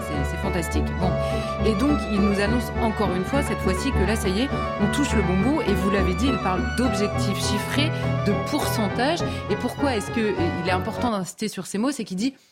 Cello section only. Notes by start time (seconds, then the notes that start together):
0.14 D2
0.43 D2
0.72 D2
1.01 C#2
1.31 C#2
1.60 C#2
1.89 C#2
2.18 D2
2.46 D2
2.76 D2
3.05 D2
3.34 D2
3.63 D2
3.92 D2
4.22 D2
4.50 D2
4.81 D2
5.09 D2
5.39 D2
5.68 D2
5.97 D2
6.27 D2
6.56 D2
6.85 E2
7.14 E2
7.44 E2
7.73 E2
8.03 E2
8.32 E2
8.62 E2
8.91 E2
9.20 F2
9.50 F2
9.79 F2
10.08 F2
10.38 F#2
10.67 F#2
10.97 F#2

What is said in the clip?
C'est fantastique. Bon, et donc il nous annonce encore une fois cette fois fois que là, ça y est, on touche le bon bout. Et vous l'avez dit, il parle d'objectifs chiffrés, de pourcentage. Et pourquoi est-ce qu'il est important d'insister sur ces mots C'est qu'il dit